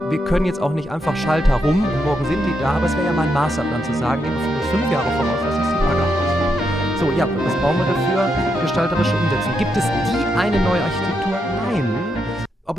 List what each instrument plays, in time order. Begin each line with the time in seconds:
Already playing: french horn section G3 B3, bassoon G3, oboe B4, flute D6
1.02 double bass section C2, cello section C2, violin section C4 D#4, oboe G4
1.23 violin section C4 D#4
1.43 double bass section C2, cello section C2, violin section C4 D#4
1.63 violin section C4 D#4 G4, oboe D#5
1.83 cello section C2, double bass section C2, violin section C4 D#4 F4, viola section F4, oboe D5
2.04 violin section C4 D#4
2.23 cello section C2, double bass section C2, violin section C4 D#4, viola section D#4, oboe C5
2.43 violin section C4 D#4
2.62 cello section D2, double bass section D2, violin section B3 D4 F4, viola section D4, oboe B4
2.83 violin section B3 F4
3.03 double bass section D2, cello section D2, violin section B3 F4, viola section F4
3.23 violin section B3 F4
3.43 cello section D#2, double bass section D#2, violin section C4 D#4, viola section D#4, oboe G4
3.62 violin section C4 D#4
3.82 cello section D#2, double bass section D#2, violin section C4 D#4
4.02 violin section C4 D#4
4.22 double bass section D#2, cello section D#2, violin section G3 D#4, viola section G4, oboe A#4
4.42 violin section G3 D#4
4.62 cello section D#2, double bass section D#2, violin section G3 D#4, viola section C5
4.82 violin section G3 D#4 A#4, oboe G5
5.02 double bass section D#2, cello section D#2, violin section G3 D#4 G#4, viola section A#4, oboe F5
5.21 violin section G3 D#4 F4, oboe D5
5.41 double bass section D#2, cello section D#2, violin section G3 D#4 G4, viola section G4, oboe D#5
5.61 violin section G3 D#4
5.81 double bass section F1, cello section F2, violin section G#3 D4 F4, oboe D5
6.01 violin section G#3 D4
6.19 double bass section F1, cello section F2, violin section G#3 D4, viola section F4
6.39 violin section G#3 D4
6.59 double bass section G1, cello section G2, violin section A#3 D#4, viola section D#4, oboe A#4
6.79 violin section A#3 D#4
6.98 double bass section G1, cello section G2, violin section A#3 D#4, viola section G4
7.18 violin section A#3 D#4
7.38 double bass section C2, cello section C3, violin section D#4, viola section F4, oboe C5
7.48 cello section C3, violin section G3
7.57 double bass section C2, cello section C3, violin section C4
7.67 cello section C3, violin section G3
7.76 double bass section C2, cello section C3, violin section D#4
7.86 cello section C3, violin section G3
7.96 double bass section C2, cello section C3, violin section C4 A#4, oboe G5
8.06 cello section C3, violin section D#4
8.16 violin section G#4, oboe F5
8.26 cello section C3, violin section C4
8.36 double bass section C2, cello section C3, violin section D#4
8.45 cello section C3, violin section G3
8.55 double bass section C2, cello section C3, violin section C4 G4, viola section D#4, oboe D#5
8.66 cello section C3, violin section D#4
8.75 double bass section C2, cello section C3, violin section G3
8.94 double bass section G#1, cello section G#2, viola section D#4, violin section D#4 F4, oboe C5
9.05 cello section G#2, violin section G#3 C4
9.15 double bass section G#1, cello section G#2, violin section C4 D#4
9.25 cello section G#2, violin section G#3 C4
9.34 double bass section G#1, cello section G#2, violin section D#4 F4
9.44 cello section G#2, violin section G#3 C4
9.53 double bass section G#1, cello section G#2, violin section C4 D#4 C5, oboe G#5
9.64 cello section G#2, violin section D#4 F4
9.73 timpani A#2, viola section D4, violin section A#4, oboe G5
9.84 cello section A#2, violin section A#3 D4
9.93 double bass section A#1, cello section A#2, violin section D4 F4
10.03 cello section A#2, violin section A#3
10.12 double bass section A#1, cello section A#2, violin section A#3 D4 A#4, viola section F4, oboe F5
10.23 cello section A#2, violin section D4 F4
10.33 double bass section A#1, cello section A#2, violin section A#3
10.52 double bass section G1, cello section G2, violin section D#4 G4, viola section G4, oboe A#4
10.63 cello section G2, violin section G3 A#3
10.73 double bass section G1, cello section G2, violin section A#3 D#4
10.82 cello section G2, violin section G3 A#3
10.92 double bass section G1, cello section G2, violin section D#4 G4
11.02 cello section G2, violin section G3 A#3
11.12 double bass section G1, cello section G2, violin section A#3 D#4 A#4, oboe G5
11.22 cello section G2, violin section D#4 G4
11.32 violin section G#4, oboe F5
11.42 cello section G#2, violin section G#3 C4
11.52 double bass section G#1, cello section G#2, violin section C4 F4
11.62 cello section G#2, violin section G#3 F4, oboe D5
11.73 double bass section G#1, cello section G#2, violin section G#3 C4 F4, viola section F4, oboe C5
11.83 cello section G#2, violin section C4 F4
11.94 double bass section G#1, cello section G#2, violin section G#3
12.15 double bass section A#1, cello section A#2, viola section D4, violin section D4 F4, oboe A#4
12.26 cello section A#2, violin section A#3
12.36 double bass section A#1, cello section A#2, violin section A#3 D4